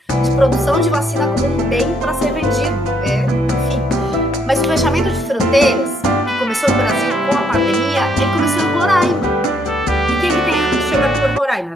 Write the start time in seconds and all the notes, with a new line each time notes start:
0.09 C2 C3 E3 G3 B3 E4, high bongo, high conga, maracas
0.30 high bongo, high conga, maracas
0.52 G3 G4, high bongo, high conga, maracas
0.72 A1 E3 G3 B3 E4 E5, high bongo, high conga, maracas
0.94 muted nylon-string guitar stroke, high bongo, high conga, maracas
1.15 G3 C4 E4 G4, high bongo, high conga, maracas
1.36 F1 E3 G3 C4 E4, high bongo, low bongo, high conga, maracas
1.59 A3 A4, high conga, maracas
1.79 C3 A3 C4 F4, high bongo, high conga, maracas
2.00 C4 C5, high bongo, high conga, maracas
2.21 high bongo, high conga, maracas
2.42 G1 E3 A3 B3 C4 F4 B4, high bongo, high conga, maracas
2.64 F3 F4, muted nylon-string guitar stroke, high bongo, high conga, maracas
2.85 B3 F4 B4, high bongo, high conga, maracas
3.06 C2 G3 B3 F4, high bongo, low bongo, high conga, maracas
3.27 E3 E4, high conga, maracas
3.48 C3 E3 G3 B3 E4, high bongo, high conga, maracas
3.70 high bongo, high conga, maracas
3.91 G3 G4, high bongo, high conga, maracas
4.12 A1 E3 G3 B3 E4 E5, high bongo, high conga, maracas
4.34 muted nylon-string guitar stroke, high bongo, high conga, maracas
4.55 G3 C4 E4 G4, high bongo, high conga, maracas
4.75 F1 E3 G3 C4 E4, high bongo, low bongo, high conga, maracas
4.97 A3 A4, high conga, maracas
5.40 F2 F3 A3 C4 E4 F4, high bongo, high conga, maracas
5.61 F2 F3 A3 C4 E4 F4, high bongo, high conga, maracas
6.04 G1 G3 B3 D4 F4 G4, high bongo, high conga, maracas
6.26 B4
6.48 A4
6.67 G1 G3 B3 D4 F4 G4, high bongo, high conga, maracas
6.88 C3 E3 G3 C4 E4 G4 E5, high bongo, high conga, maracas
7.10 G3 E4 G4 C5, high bongo, high conga, maracas
7.31 high bongo, high conga, maracas
7.52 G2 E3 G3 C4 E4 E5, high bongo, high conga, maracas
7.74 muted nylon-string guitar stroke, high bongo, high conga, maracas
7.95 E3 G3 C4 E4 G4 C5, high bongo, high conga, maracas
8.16 G2 E3 G3 C4 E4 G4 C5, high bongo, low bongo, high conga, maracas
8.38 D3 D4 B4 D5, high conga, maracas
8.58 B2 D3 G3 B3 G4, high bongo, high conga, maracas
8.80 G3 G4 B4, high bongo, high conga, maracas
9.02 high bongo, high conga, maracas
9.22 D2 D3 G3 B3 G4 B4, high bongo, high conga, maracas
9.44 D3 D4 D5, muted nylon-string guitar stroke, high bongo, high conga, maracas
9.65 D3 G3 B3 G4 A4, high bongo, high conga, maracas
9.87 D2 D3 G3 B3 G4 B4, high bongo, low bongo, high conga, maracas
10.08 high conga, maracas
10.30 D3 A3 C4 D4 F#4 D5, high bongo, high conga, maracas
10.51 F#3 D4 F#4 A4, high bongo, high conga, maracas
10.72 high bongo, high conga, maracas
10.93 A1 D3 A3 C4 D4 F#4 D5, high bongo, high conga, maracas
11.14 muted nylon-string guitar stroke, high bongo, high conga, maracas
11.36 F#4, high conga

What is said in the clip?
de produção de vacina como um bem para ser vendido, é, enfim. Mas o fechamento de fronteiras, que começou no Brasil com a pandemia, ele começou em Roraima. E quem que tem chegado por Roraima?